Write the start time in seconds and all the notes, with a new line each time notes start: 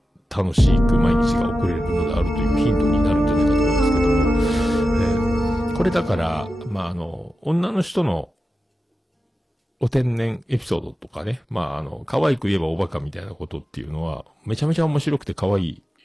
0.58 G1 D2 A#3 A4, impact
2.47 D4
3.80 C4
4.25 A#3
4.97 G2
6.49 F#4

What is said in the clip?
楽しく毎日が送れるのであるというヒントになるんじゃないかと思いますけども、えー、これだから、まあ、あの、女の人のお天然エピソードとかね、まあ、あの、可愛く言えばおバカみたいなことっていうのは、めちゃめちゃ面白くて可愛い